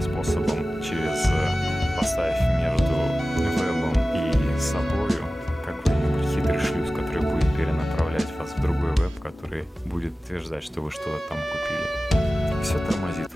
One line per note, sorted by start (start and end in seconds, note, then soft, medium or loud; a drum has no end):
0.00 1.20 F#1 medium
0.00 1.23 F#2 medium
0.00 1.24 C#3 medium
0.00 1.23 E3 medium
0.00 0.24 A3 medium
0.00 1.23 A3 medium
0.00 2.76 A3 medium
0.00 1.25 C#4 medium
0.00 0.24 F#4 medium
0.00 1.25 F#4 medium
0.00 0.24 E5 medium
0.00 2.74 F#5 medium
0.00 2.76 E6 medium
0.27 1.01 A3 medium
0.27 1.01 F#4 medium
0.27 1.01 G#4 medium
0.27 floor tom medium
0.48 snare loud
0.86 2.04 F#5 loud
1.04 2.51 A3 medium
1.04 2.51 F#4 medium
1.04 2.52 E5 medium
1.23 2.36 F#1 medium
1.23 1.62 E3 medium
1.23 1.63 A3 medium
1.23 1.62 C#4 medium
1.23 1.61 F#4 medium
1.23 kick medium
1.23 floor tom medium
1.62 2.78 E3 soft
1.62 2.79 A3 soft
1.62 2.81 C#4 soft
1.62 2.78 F#4 soft
1.82 floor tom medium
2.02 2.79 E5 loud
2.02 snare medium
2.40 2.78 B1 medium
2.40 floor tom medium
2.77 4.29 C#2 medium
2.77 4.32 C#3 medium
2.77 3.90 C#3 medium
2.77 4.31 E3 medium
2.77 3.33 B3 medium
2.77 4.32 B3 medium
2.77 4.34 C#4 medium
2.77 3.33 E4 medium
2.77 5.84 B4 medium
2.77 3.34 C#5 medium
2.77 5.84 E5 medium
2.77 3.20 E5 loud
2.77 5.84 C#6 medium
2.77 kick medium
2.77 floor tom loud
2.82 4.34 G#4 medium
3.18 3.95 F#5 medium
3.35 4.09 B3 medium
3.35 4.10 E4 medium
3.35 4.10 G#4 medium
3.35 floor tom medium
3.57 snare medium
3.95 4.35 E5 medium
3.95 kick medium
4.13 5.60 B3 medium
4.13 5.60 E4 medium
4.13 5.60 E5 medium
4.32 5.83 C#2 medium
4.32 4.71 E3 medium
4.32 4.71 B3 medium
4.32 4.71 C#4 medium
4.32 4.69 G#4 medium
4.32 5.48 C#5 medium
4.32 kick medium
4.32 floor tom medium
4.70 5.87 B3 soft
4.70 5.88 C#4 soft
4.70 5.86 G#4 soft
4.90 floor tom medium
5.10 snare loud
5.48 floor tom medium
5.85 7.38 C#2 medium
5.85 7.41 C#3 medium
5.85 6.99 C#3 medium
5.85 7.39 E3 medium
5.85 6.41 A3 medium
5.85 7.41 A3 medium
5.85 7.42 C#4 medium
5.85 6.42 F#4 medium
5.85 8.94 A4 medium
5.85 6.42 E5 loud
5.85 8.94 F#5 medium
5.85 8.94 E6 medium
5.85 kick loud
5.85 floor tom loud
5.90 7.43 F#4 medium
6.43 7.18 A3 medium
6.43 7.18 F#4 medium
6.43 7.19 E5 medium
6.43 floor tom medium
6.64 snare medium
7.21 8.69 A3 medium
7.21 8.70 F#4 medium
7.21 8.70 E5 medium
7.21 floor tom soft
7.40 8.54 C#2 medium
7.40 7.80 E3 medium
7.40 7.81 A3 medium
7.40 7.80 C#4 medium
7.40 7.78 F#4 medium
7.40 kick medium
7.40 floor tom medium
7.79 9.48 A3 soft
7.79 9.48 C#4 medium
7.79 9.48 F#4 medium
7.99 floor tom medium
8.19 snare loud
8.57 8.94 C#2 medium
8.57 floor tom medium
8.96 kick medium
8.96 crash medium
10.93 11.30 C#5 medium
11.33 12.14 D5 loud
12.11 13.27 F#1 loud
12.11 13.27 F#2 medium
12.11 13.27 C#3 medium
12.11 13.27 E3 medium
12.11 13.27 A3 medium
12.11 13.27 C#4 medium
12.11 13.27 F#4 medium
12.11 13.26 F#4 medium
12.11 12.52 E5 medium
12.11 13.27 E5 medium
12.11 13.27 F#5 medium
12.11 13.27 E6 medium
12.11 kick loud
12.11 floor tom loud
12.11 crash medium
12.51 13.27 C#5 medium
12.70 floor tom medium
12.90 snare loud